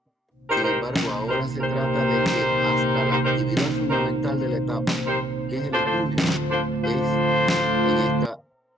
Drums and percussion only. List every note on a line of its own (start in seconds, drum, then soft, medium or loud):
0.96 snare loud
2.26 snare loud
3.57 snare loud
4.87 snare loud
6.18 snare loud
6.24 snare medium
6.29 snare medium
7.48 snare loud